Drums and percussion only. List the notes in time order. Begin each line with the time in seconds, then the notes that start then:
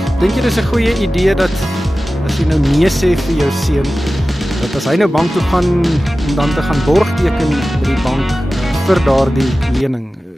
0.07 kick, closed hi-hat
0.18 high conga
0.29 open hi-hat
0.41 snare
0.52 snare, closed hi-hat
0.63 kick
0.74 kick, closed hi-hat, high conga
0.86 snare
0.96 closed hi-hat
1.18 closed hi-hat, low conga
1.40 snare, closed hi-hat
1.52 snare
1.62 closed hi-hat, low conga
1.74 snare
1.85 kick, closed hi-hat
1.96 snare, high conga
2.07 closed hi-hat
2.29 snare, closed hi-hat
2.41 kick
2.51 kick, closed hi-hat
2.64 snare
2.74 closed hi-hat
2.86 snare
2.96 closed hi-hat, low conga
3.18 snare, closed hi-hat
3.30 closed hi-hat
3.39 closed hi-hat, low conga
3.62 kick, closed hi-hat
3.74 high conga
3.85 open hi-hat
3.97 snare
4.07 snare, closed hi-hat
4.19 kick
4.29 snare, closed hi-hat, high conga
4.41 snare, closed hi-hat
4.51 snare, closed hi-hat
4.63 snare, closed hi-hat
4.73 snare, closed hi-hat, low conga
4.85 snare, closed hi-hat
5.17 snare, closed hi-hat, low conga
5.30 snare
5.40 kick, closed hi-hat
5.51 snare, high conga
5.62 closed hi-hat
5.84 snare, closed hi-hat
5.96 kick
6.06 kick, closed hi-hat
6.18 snare
6.29 closed hi-hat
6.41 snare
6.51 closed hi-hat, low conga
6.73 snare, closed hi-hat
6.85 closed hi-hat
6.96 closed hi-hat, low conga
7.18 kick, closed hi-hat
7.29 high conga
7.40 open hi-hat
7.52 snare
7.62 snare, closed hi-hat
7.74 kick
7.85 kick, closed hi-hat, high conga
7.97 snare
8.07 closed hi-hat
8.29 closed hi-hat, low conga
8.52 snare, closed hi-hat
8.64 snare
8.73 closed hi-hat, low conga
8.86 snare
8.96 kick, closed hi-hat
9.07 snare, high conga
9.18 closed hi-hat
9.40 snare, closed hi-hat
9.52 kick
9.62 kick, closed hi-hat
9.75 snare